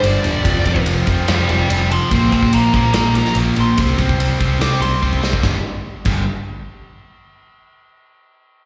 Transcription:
Already playing: overdriven electric guitar A#3
0.02 picked electric bass G1, overdriven electric guitar G2 D3 G3, ride
0.06 lead electric guitar D5
0.22 picked electric bass E1, overdriven electric guitar G2 D3 G3, ride
0.43 picked electric bass F1, overdriven electric guitar F2 C3 F3, kick, ride
0.65 picked electric bass F1, overdriven electric guitar F2 C3 F3, kick, ride
0.76 kick
0.86 picked electric bass F1, overdriven electric guitar F2 C3 F3, ride
1.07 picked electric bass F1, overdriven electric guitar F2 C3 F3, kick, ride
1.28 overdriven electric guitar F2 C3 F3, picked electric bass F2, lead electric guitar D5 G5, snare, ride
1.48 picked electric bass F1, overdriven electric guitar F2 C3 F3, lead electric guitar D5 G5, ride
1.68 picked electric bass F1, overdriven electric guitar F2 C3 F3, lead electric guitar D5, ride
1.72 lead electric guitar G5
1.89 overdriven electric guitar F2 C3 F3, lead electric guitar A5 C6, ride
2.10 picked electric bass A#1, overdriven electric guitar A#2 F3 A#3, kick, ride
2.14 lead electric guitar G5 C6
2.31 picked electric bass A#1, overdriven electric guitar A#2 F3 A#3, lead electric guitar G5 C6, kick, ride
2.43 kick
2.52 picked electric bass A#1, overdriven electric guitar A#2 F3 A#3, lead electric guitar A#5 D6, ride
2.73 picked electric bass A#1, overdriven electric guitar A#2 F3 A#3, lead electric guitar A#5 D6, kick, ride
2.94 picked electric bass A#1, overdriven electric guitar A#2 F3 A#3, lead electric guitar A#5 D6, snare, ride
3.14 overdriven electric guitar A#2 F3 A#3, lead electric guitar A#5, ride
3.26 snare
3.35 picked electric bass A#1, overdriven electric guitar A#2 F3 A#3, ride
3.56 picked electric bass A#1, overdriven electric guitar A#2 F3 A#3, ride
3.60 lead electric guitar C6
3.77 picked electric bass C2, overdriven electric guitar C3 G3 C4, kick, ride
3.96 picked electric bass C2, overdriven electric guitar C3 G3 C4, kick, ride
4.09 kick
4.18 picked electric bass C2, overdriven electric guitar C3 G3 C4, ride
4.39 picked electric bass C2, overdriven electric guitar C3 G3 C4, kick, ride
4.59 overdriven electric guitar C3 G3 C4, picked electric bass C3, lead electric guitar D6, snare, ride
4.80 picked electric bass C2, overdriven electric guitar C3 G3 C4, lead electric guitar C6, ride
5.00 picked electric bass C2, overdriven electric guitar C3 G3 C4, kick
5.13 kick
5.21 overdriven electric guitar C3 G3 C4, snare
5.33 kick
5.43 picked electric bass G1, overdriven electric guitar G2 D3 G3, kick, snare
6.05 picked electric bass G1, overdriven electric guitar G2 D3 G3, kick, crash

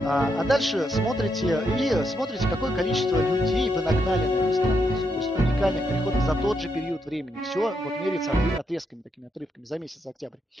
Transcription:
Already playing: french horn section C#4, violin section C#5 E5
0.19 double bass section A1, cello section A2, viola section A4
0.44 double bass section A1, cello section A2, viola section A4
0.93 double bass section A1, cello section A2, french horn section A3, viola section A4
1.18 double bass section A1, cello section A2, viola section A4
1.42 double bass section A1, cello section A2, viola section E4
1.66 double bass section A1, cello section A2, french horn section C#4, viola section A4
1.91 double bass section A1, cello section A2, viola section A4
2.39 double bass section A1, cello section A2, french horn section F#4, viola section F#4, violin section C#5 F#5, taiko
2.64 double bass section A1, cello section A2, viola section F#4
2.90 double bass section A1, cello section A2, viola section C#4
3.14 double bass section A1, cello section A2, viola section F#4
3.38 double bass section A1, cello section A2, viola section F#4
3.53 taiko
3.88 double bass section A1, cello section A2, viola section F#4, french horn section F#4, taiko
4.13 double bass section A1, cello section A2, viola section F#4
4.37 double bass section A1, cello section A2, viola section C#4
4.63 double bass section A1, cello section A2, viola section F#4, taiko
4.87 double bass section A1, cello section A2, viola section F#4
5.11 french horn section E4
5.36 double bass section B1, timpani B2, cello section B2, french horn section D4, viola section F#4, violin section C#5 F#5, taiko
5.63 double bass section B1, cello section B2, viola section F#4
5.87 double bass section B1, cello section B2, viola section D4
6.11 double bass section B1, cello section B2, french horn section C#4, viola section F#4, taiko
6.36 double bass section B1, cello section B2, viola section F#4
7.35 cello section C#4, french horn section C#4
7.60 cello section D4, french horn section D4
8.32 double bass section B1, trombone section F#3 B3, cello section E4, french horn section E4, viola section F#4 B4, violin section D5 B5, taiko

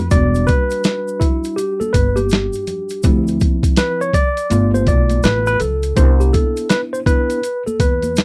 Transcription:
0.10 upright bass E1, tine electric piano G3 D4 F#4 D5, kick, closed hi-hat, shaker
0.35 closed hi-hat, shaker
0.47 tine electric piano B4, kick, closed hi-hat, high conga, shaker
0.70 closed hi-hat, shaker
0.84 snare, closed hi-hat, shaker
1.08 shaker
1.20 tine electric piano E4, kick, closed hi-hat, low conga, shaker
1.44 closed hi-hat, shaker
1.56 tine electric piano G4, closed hi-hat, shaker
1.80 tine electric piano A4, high conga, shaker
1.93 upright bass G1, tine electric piano B4, kick, closed hi-hat, shaker
2.16 tine electric piano G4, closed hi-hat, high conga, shaker
2.29 snare, closed hi-hat, shaker
2.53 closed hi-hat, shaker
2.67 closed hi-hat, low conga, shaker
2.89 closed hi-hat, shaker
3.03 upright bass D2, tine electric piano F3 C4 E4, kick, closed hi-hat, shaker
3.27 closed hi-hat, shaker
3.40 kick, closed hi-hat, high conga, shaker
3.63 kick, closed hi-hat, shaker
3.76 tine electric piano B4, snare, closed hi-hat, shaker
4.01 tine electric piano C#5, shaker
4.13 tine electric piano D5, kick, closed hi-hat, low conga, shaker
4.37 closed hi-hat, shaker
4.50 upright bass G1, tine electric piano A3 B3 F4, closed hi-hat, shaker
4.74 tine electric piano C5, high conga, shaker
4.87 upright bass B1, tine electric piano D5, kick, closed hi-hat, shaker
5.10 closed hi-hat, high conga, shaker
5.23 upright bass A1, tine electric piano B4, snare, closed hi-hat, shaker
5.47 tine electric piano B4, closed hi-hat, shaker
5.60 upright bass C#2, tine electric piano A4, closed hi-hat, low conga, shaker
5.83 closed hi-hat, shaker
5.96 upright bass C2, tine electric piano B3 D4 E4 C5, kick, closed hi-hat, shaker
6.20 tine electric piano G4, closed hi-hat, shaker
6.33 tine electric piano A4, kick, closed hi-hat, high conga, shaker
6.57 closed hi-hat, shaker
6.69 tine electric piano B4, snare, closed hi-hat, shaker
6.93 tine electric piano C5, shaker
7.06 tine electric piano B3 D4 E4 B4, kick, closed hi-hat, low conga, shaker
7.30 closed hi-hat, shaker
7.43 closed hi-hat, shaker
7.66 tine electric piano A4, high conga, shaker
7.80 upright bass E2, tine electric piano B4, kick, closed hi-hat, shaker
8.02 closed hi-hat, high conga, shaker
8.16 snare, closed hi-hat, shaker

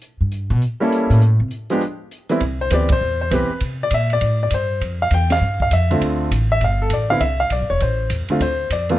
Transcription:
0.02 closed hi-hat
0.21 upright bass G2
0.32 closed hi-hat
0.50 upright bass B2
0.62 closed hi-hat
0.80 grand piano G3 A#3 C#4 E4 A4
0.92 closed hi-hat
1.10 upright bass A2, closed hi-hat
1.22 closed hi-hat
1.40 upright bass C3
1.51 closed hi-hat
1.70 grand piano F3 G#3 B3 D4 G4, closed hi-hat
1.81 closed hi-hat
2.11 closed hi-hat
2.29 grand piano E3 G3 B3 C4 E4, closed hi-hat
2.40 upright bass C2, kick, ride
2.61 grand piano C5
2.70 upright bass D2, grand piano E3 B3 C4 G4, kick, hi-hat pedal, ride
2.75 grand piano D5
2.89 grand piano C5, kick, ride
3.01 upright bass E2
3.21 grand piano C5
3.31 upright bass C2, grand piano E3 B3 C4 G4 B4, kick, hi-hat pedal, ride
3.50 muted upright bass stroke
3.60 upright bass C3, kick, ride
3.83 grand piano D5
3.91 upright bass A#2, grand piano E5, kick, hi-hat pedal, ride
4.10 grand piano D5, ride
4.21 upright bass A2, kick, ride
4.43 grand piano D5
4.50 upright bass G2, grand piano C5, kick, hi-hat pedal, ride
4.81 upright bass F2, kick, ride
5.02 grand piano F5
5.11 upright bass E2, grand piano G5, kick, hi-hat pedal, ride
5.30 grand piano F5, snare, ride
5.41 upright bass G2
5.60 grand piano F5, kick
5.71 upright bass F2, grand piano E5, kick, hi-hat pedal, ride
5.91 grand piano D3 A3 C4 F4, ride
6.01 upright bass D2, kick, ride
6.31 upright bass A1, kick, hi-hat pedal, ride
6.52 grand piano E5
6.61 upright bass G1, grand piano F5, kick, ride
6.82 grand piano A4
6.90 upright bass A1, grand piano D5, kick, hi-hat pedal, ride
7.10 grand piano D3 B3 C4 E4 F5
7.20 upright bass C2, grand piano E5, kick, ride
7.40 grand piano F5
7.50 upright bass B1, grand piano D5, kick, hi-hat pedal, ride
7.60 upright bass G1
7.70 upright bass E1, grand piano C#5
7.80 upright bass A1, grand piano C5, kick, ride
8.10 upright bass E2, kick, hi-hat pedal, ride
8.28 grand piano D3 A3 C4 F4, muted upright bass stroke, ride
8.40 upright bass D2, grand piano C5, kick, ride
8.70 upright bass F2, grand piano D5, kick, hi-hat pedal, ride
8.89 grand piano E3 A3 B3 F4, ride

